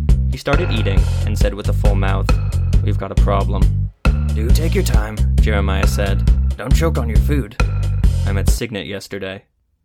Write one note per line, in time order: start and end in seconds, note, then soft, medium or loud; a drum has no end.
0.09 0.30 C2 medium
0.09 kick medium
0.09 closed hi-hat medium
0.33 closed hi-hat soft
0.53 0.93 G1 medium
0.53 kick loud
0.53 cross-stick loud
0.53 closed hi-hat medium
0.77 closed hi-hat soft
0.97 1.37 F1 medium
0.97 kick medium
0.97 open hi-hat medium
1.21 closed hi-hat soft
1.41 kick loud
1.41 closed hi-hat medium
1.64 1.83 G1 medium
1.64 closed hi-hat soft
1.85 2.25 G#1 medium
1.85 kick medium
1.85 cross-stick medium
1.85 closed hi-hat medium
2.08 closed hi-hat soft
2.29 2.51 G1 medium
2.29 kick loud
2.29 cross-stick loud
2.29 closed hi-hat medium
2.52 2.72 F1 medium
2.52 closed hi-hat medium
2.73 2.95 G1 medium
2.73 kick medium
2.73 closed hi-hat medium
3.17 3.57 A#1 medium
3.17 kick loud
3.17 closed hi-hat medium
3.41 closed hi-hat soft
3.62 3.83 G1 medium
3.62 kick medium
3.62 closed hi-hat medium
4.05 4.46 D2 medium
4.05 kick loud
4.05 cross-stick loud
4.05 closed hi-hat medium
4.29 closed hi-hat soft
4.49 4.90 A#1 medium
4.49 kick medium
4.49 open hi-hat medium
4.94 kick loud
4.94 closed hi-hat medium
5.17 5.37 C2 medium
5.17 closed hi-hat medium
5.38 5.78 D2 medium
5.38 kick medium
5.38 closed hi-hat medium
5.83 6.04 C2 medium
5.83 kick loud
5.83 cross-stick loud
5.83 closed hi-hat medium
6.06 6.26 A#1 medium
6.06 closed hi-hat medium
6.27 6.49 C2 medium
6.27 kick medium
6.27 closed hi-hat medium
6.51 closed hi-hat soft
6.71 7.11 D2 medium
6.71 kick loud
6.71 closed hi-hat medium
6.95 closed hi-hat soft
7.16 7.37 C2 medium
7.16 kick medium
7.16 closed hi-hat medium
7.60 8.00 G1 medium
7.60 kick loud
7.60 cross-stick loud
7.60 closed hi-hat medium
7.83 closed hi-hat soft
8.04 8.43 F1 medium
8.04 kick medium
8.04 open hi-hat medium
8.27 closed hi-hat soft
8.48 kick loud
8.48 closed hi-hat medium